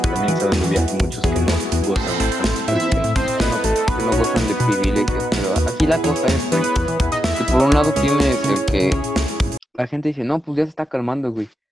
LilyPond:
<<
  \new Staff \with { instrumentName = "Analog synth lead" } { \time 4/4 \key e \major \tempo 4 = 125 r1 | r4. e''4 c''8 b'8 a'8 | b'8 cis''8 b'2 r4 | r4. b'4~ b'16 dis''16 e''8. cis''16~ |
cis''8 cis''2 r4. | }
  \new Staff \with { instrumentName = "Synth keys" } { \time 4/4 \key e \major <b e' fis' b'>2 r8 <b e' fis' gis'>4. | <c' e' a' c''>8 <c' e' a' c''>2 <c' e' a' dis''>4. | <b dis' fis' b'>8 <b dis' fis' b'>2 <b dis' fis' b'>4. | <b e' gis' b'>8 <b e' gis' cis''>2 <b e' gis' b'>4. |
<cis' e' gis' cis''>8 <cis' e' gis' cis''>2 <cis' e' gis' cis''>4. | }
  \new Staff \with { instrumentName = "French horn section" } { \clef bass \time 4/4 \key e \major <e fis gis b fis'>1 | r1 | r1 | r1 |
r1 | }
  \new Staff \with { instrumentName = "Analog synth bass" } { \clef bass \time 4/4 \key e \major e,16 r16 e16 r16 e,16 e16 e,16 r16 e,16 r16 e,16 e,16 e,16 r16 e,16 r16 | a,,16 r16 a,,16 r16 a,,16 r16 a,16 r16 a,,16 a,16 a,,16 r16 a,,16 r16 a,,16 r16 | b,,16 r16 b,,16 r16 b,,16 r16 b,16 r16 b,,16 b,16 b,,16 r16 b,,16 r16 dis,16 r16 | e,16 r16 e,16 r16 e,16 r16 e16 r16 e,16 e16 e,16 r16 e,16 r16 b,,16 r16 |
cis,16 r16 cis,16 r16 cis,16 r16 cis16 r16 cis,16 cis16 cis,16 r16 cis,16 r16 gis,,16 r16 | }
  \new DrumStaff \with { instrumentName = "Drums" } \drummode { \time 4/4 <hh bd>16 hh16 hh16 hh16 sn16 hh16 hh16 hh16 <hh bd>16 hh16 <hh bd>16 hh16 sn16 hh16 hh16 hh16 | <cymc bd>16 hh16 hh16 hh16 sn16 hh16 hh16 hh16 <hh bd>16 hh16 <hh bd>16 hh16 sn16 hh16 hh16 hh16 | <hh bd>16 hh16 hh16 hh16 sn16 hh16 hh16 hh16 <hh bd>16 hh16 <hh bd>16 hh16 sn16 hh16 hh16 hh16 | <hh bd>16 hh16 hh16 hh16 sn16 hh16 hh16 hh16 <hh bd>16 hh16 <hh bd>16 hh16 sn16 hh16 hh16 hh16 |
<hh bd>16 hh16 hh16 hh16 sn16 hh16 hh16 hh16 <hh bd>16 hh16 <hh bd>16 hh16 sn16 hh16 <hh bd>16 hh16 | }
>>